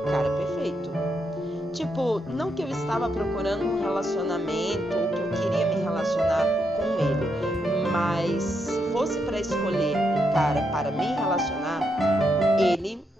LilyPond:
<<
  \new Staff \with { instrumentName = "Grand piano" } { \time 3/4 \key d \minor \tempo 4 = 71 <a' cis''>4 <a' d''>4 r4 | a'8 g'8 f'16 a'16 g'8 a'16 bes'16 d''16 c''16 | cis''16 d''8 cis''16 e''16 d''8 cis''16 c''16 bes'16 c''16 d''16 | c''8 bes'8 a'8 bes'8 c''16 d''16 f''16 e''16 |
fis''16 g''8 fis''16 a''16 g''8 fis''16 e''16 d''16 e''16 f''16 | }
  \new Staff \with { instrumentName = "Grand piano" } { \clef bass \time 3/4 \key d \minor d8 f8 e8 f8 e8 c8 | d16 f16 a16 d'16 a16 d'16 a16 d'16 a16 f16 a16 f16 | a,16 e16 g16 a16 e'16 a16 e'16 a16 d,16 a,16 f16 a16 | g,16 d16 g16 bes16 d'16 bes16 d'16 bes16 g16 d16 g16 d16 |
d,16 a,16 a16 c'16 d'16 c'16 d'16 c'16 g,16 d16 g16 bes16 | }
>>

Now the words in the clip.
cara perfeito. Tipo, não que eu estava procurando um relacionamento ou que eu queria me relacionar com ele, mas se fosse para escolher um cara para me relacionar, ele